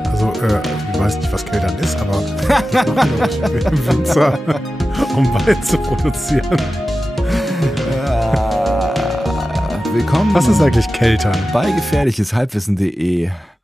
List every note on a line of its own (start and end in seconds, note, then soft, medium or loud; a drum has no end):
0.00 0.17 D#2 loud
0.00 2.10 D#3 medium
0.00 0.23 A#3 medium
0.00 2.09 A#3 medium
0.00 0.23 D#4 medium
0.00 0.23 F#4 medium
0.00 2.10 F#4 medium
0.00 0.23 A#4 medium
0.00 1.20 F#5 loud
0.05 0.18 D#3 medium
0.05 kick loud
0.05 closed hi-hat medium
0.20 0.33 F#3 medium
0.20 closed hi-hat medium
0.35 0.47 A#3 medium
0.35 0.69 A#3 medium
0.35 0.69 D#4 medium
0.35 0.69 F#4 medium
0.35 0.69 A#4 medium
0.35 closed hi-hat medium
0.49 0.60 D#2 loud
0.49 0.62 D#4 loud
0.49 closed hi-hat medium
0.64 0.85 D#2 loud
0.64 0.77 D#5 medium
0.64 snare loud
0.64 closed hi-hat medium
0.79 0.92 F#5 medium
0.79 closed hi-hat medium
0.94 1.25 D#2 loud
0.94 1.63 A#3 medium
0.94 1.63 D#4 medium
0.94 1.63 F#4 medium
0.94 1.63 A#4 loud
0.94 closed hi-hat medium
1.09 1.22 D#6 medium
1.09 closed hi-hat soft
1.23 1.85 F5 loud
1.23 kick loud
1.23 closed hi-hat medium
1.39 1.51 F#3 loud
1.39 closed hi-hat medium
1.53 1.74 D#2 loud
1.53 1.66 A#3 medium
1.53 closed hi-hat medium
1.68 1.81 D#4 medium
1.68 closed hi-hat medium
1.83 2.04 D#2 loud
1.83 1.96 D#5 loud
1.83 2.42 D#5 loud
1.83 snare loud
1.83 closed hi-hat medium
1.98 2.11 F#5 medium
1.98 closed hi-hat medium
2.13 2.54 D#2 loud
2.13 7.14 C3 medium
2.13 2.72 G#3 medium
2.13 7.14 G#3 medium
2.13 2.72 C4 medium
2.13 2.72 D#4 medium
2.13 4.77 D#4 medium
2.13 2.72 G#4 medium
2.13 2.26 C6 medium
2.13 open hi-hat medium
2.27 2.40 D#6 loud
2.27 closed hi-hat medium
2.42 2.55 D#3 medium
2.42 2.98 C5 loud
2.42 kick loud
2.42 closed hi-hat medium
2.57 2.70 G#3 medium
2.57 closed hi-hat medium
2.72 2.85 C4 medium
2.72 closed hi-hat medium
2.87 2.97 D#2 loud
2.87 3.47 G#3 medium
2.87 3.47 C4 medium
2.87 3.00 D#4 loud
2.87 3.47 D#4 medium
2.87 3.47 G#4 medium
2.87 closed hi-hat soft
3.02 3.23 D#2 loud
3.02 3.63 A#4 medium
3.02 3.15 D#5 medium
3.02 snare loud
3.02 closed hi-hat medium
3.17 3.30 G#5 medium
3.17 closed hi-hat medium
3.32 3.63 D#2 loud
3.32 closed hi-hat medium
3.46 3.59 D#6 medium
3.46 closed hi-hat soft
3.61 4.52 C5 loud
3.61 kick loud
3.61 closed hi-hat medium
3.76 3.89 G#3 medium
3.76 closed hi-hat medium
3.91 4.12 D#2 loud
3.91 4.43 G#3 medium
3.91 4.04 C4 medium
3.91 4.43 C4 medium
3.91 4.43 D#4 medium
3.91 4.43 F#4 medium
3.91 closed hi-hat medium
4.06 4.19 D#4 medium
4.06 closed hi-hat medium
4.21 4.33 D#5 loud
4.36 4.48 G#5 medium
4.50 6.01 G#5 loud
4.50 4.63 C6 medium
4.65 4.78 D#6 loud
4.80 5.01 F1 loud
4.80 4.93 F3 medium
4.80 4.97 G#3 medium
4.80 4.97 C4 medium
4.80 9.22 F4 medium
4.80 4.97 F4 medium
4.80 4.97 G#4 medium
4.80 kick loud
4.80 closed hi-hat medium
4.95 5.08 G#3 medium
4.95 closed hi-hat medium
5.10 5.44 G#3 medium
5.10 5.23 C4 medium
5.10 5.44 C4 medium
5.10 5.44 F4 medium
5.10 5.44 G#4 medium
5.10 closed hi-hat medium
5.24 5.35 F1 loud
5.24 5.37 F4 loud
5.24 closed hi-hat soft
5.39 5.60 F1 loud
5.39 5.52 F5 medium
5.39 snare loud
5.39 closed hi-hat medium
5.54 5.67 G#5 medium
5.54 closed hi-hat medium
5.69 6.00 F1 medium
5.69 6.38 G#3 loud
5.69 6.38 C4 medium
5.69 6.38 F4 medium
5.69 6.38 G#4 loud
5.69 closed hi-hat medium
5.84 5.97 F6 medium
5.84 closed hi-hat soft
5.99 6.60 F5 loud
5.99 kick loud
5.99 closed hi-hat medium
6.14 6.27 G#3 loud
6.14 closed hi-hat medium
6.28 6.49 F1 loud
6.28 6.41 C4 medium
6.28 closed hi-hat medium
6.43 6.56 F4 medium
6.43 closed hi-hat medium
6.58 6.79 F1 loud
6.58 7.17 D#5 loud
6.58 6.71 F5 loud
6.58 snare loud
6.58 closed hi-hat medium
6.73 6.86 G#5 medium
6.73 closed hi-hat medium
6.88 7.09 G#1 loud
6.88 7.01 C6 medium
6.88 open hi-hat medium
7.03 7.16 F6 loud
7.03 closed hi-hat medium
7.18 7.39 A#1 loud
7.18 9.24 C#3 medium
7.18 7.31 F3 medium
7.18 9.24 A#3 medium
7.18 7.44 A#3 medium
7.18 7.44 C#4 medium
7.18 7.44 F4 medium
7.18 7.44 A#4 medium
7.18 7.79 C#5 loud
7.18 kick loud
7.18 closed hi-hat medium
7.32 7.45 A#3 medium
7.32 closed hi-hat medium
7.47 7.60 C#4 medium
7.47 closed hi-hat medium
7.62 7.73 A#1 medium
7.62 8.23 A#3 medium
7.62 8.23 C#4 medium
7.62 7.75 F4 loud
7.62 8.23 F4 medium
7.62 8.23 G#4 medium
7.62 closed hi-hat medium
7.77 7.98 A#1 loud
7.77 8.38 C5 loud
7.77 7.90 F5 medium
7.77 snare loud
7.77 closed hi-hat medium
7.92 8.05 A#5 medium
7.92 closed hi-hat medium
8.07 8.38 A#1 loud
8.07 kick loud
8.07 closed hi-hat medium
8.22 8.34 F6 medium
8.22 closed hi-hat soft
8.36 9.25 C#5 loud
8.36 kick loud
8.36 closed hi-hat medium
8.51 8.64 A#3 medium
8.51 closed hi-hat medium
8.66 8.87 A#1 loud
8.66 9.18 A#3 medium
8.66 8.79 C#4 medium
8.66 9.18 C#4 medium
8.66 9.18 F4 medium
8.66 9.18 A#4 medium
8.66 closed hi-hat medium
8.81 8.94 F4 medium
8.81 closed hi-hat medium
8.96 9.17 A#1 loud
8.96 9.09 F5 loud
8.96 snare loud
8.96 closed hi-hat medium
9.11 9.24 A#5 medium
9.11 closed hi-hat medium
9.26 9.67 D#2 loud
9.26 11.61 D#3 medium
9.26 9.73 A#3 medium
9.26 11.61 A#3 medium
9.26 9.73 D#4 medium
9.26 9.73 F#4 medium
9.26 11.61 F#4 medium
9.26 9.73 A#4 medium
9.26 10.76 A#5 loud
9.26 9.38 D#6 medium
9.26 kick medium
9.26 open hi-hat medium
9.40 9.53 F#6 loud
9.40 closed hi-hat medium
9.55 9.68 F#3 medium
9.55 kick loud
9.55 closed hi-hat medium
9.70 9.83 A#3 medium
9.70 closed hi-hat medium
9.85 10.19 A#3 medium
9.85 10.19 D#4 medium
9.85 9.98 D#4 medium
9.85 10.20 F#4 medium
9.85 10.19 A#4 medium
9.85 closed hi-hat medium
10.00 10.10 D#2 loud
10.00 10.13 F#4 loud
10.00 closed hi-hat soft
10.15 10.36 D#2 loud
10.15 10.28 F#5 medium
10.15 snare loud
10.15 closed hi-hat medium
10.30 10.42 A#5 medium
10.30 closed hi-hat medium
10.44 10.76 D#2 loud
10.44 11.13 A#3 medium
10.44 11.13 D#4 medium
10.44 11.13 F#4 medium
10.44 11.13 C#5 loud
10.44 closed hi-hat medium
10.59 10.72 F#6 medium
10.59 closed hi-hat soft
10.74 11.18 F#5 loud
10.74 kick loud
10.74 closed hi-hat medium
10.89 11.02 A#3 medium
10.89 closed hi-hat medium
11.04 11.25 D#2 loud
11.04 11.17 D#4 medium
11.04 closed hi-hat medium
11.19 11.32 F#4 medium
11.19 11.60 F#5 loud
11.19 closed hi-hat medium
11.34 11.54 D#2 loud
11.34 11.46 F#5 loud
11.34 snare loud
11.34 closed hi-hat medium
11.48 11.61 A#5 medium
11.48 closed hi-hat medium
11.63 12.03 D#2 loud
11.63 12.03 C3 medium
11.63 12.03 G#3 medium
11.63 12.03 C4 medium
11.63 12.03 D#4 medium
11.63 12.03 G#4 medium
11.63 12.03 C5 medium
11.63 12.03 G#5 loud
11.63 11.76 D#6 medium
11.63 open hi-hat medium
11.78 11.91 G#6 loud
11.78 closed hi-hat medium
11.93 12.03 G#3 medium
11.93 kick loud
11.93 closed hi-hat medium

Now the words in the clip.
Also, äh, ich weiß nicht, was keltern ist, aber das machen, glaube ich, Winzer, um Wein zu produzieren. Äh, willkommen. Was ist eigentlich keltern? bei gefährliches Halbwissen.de.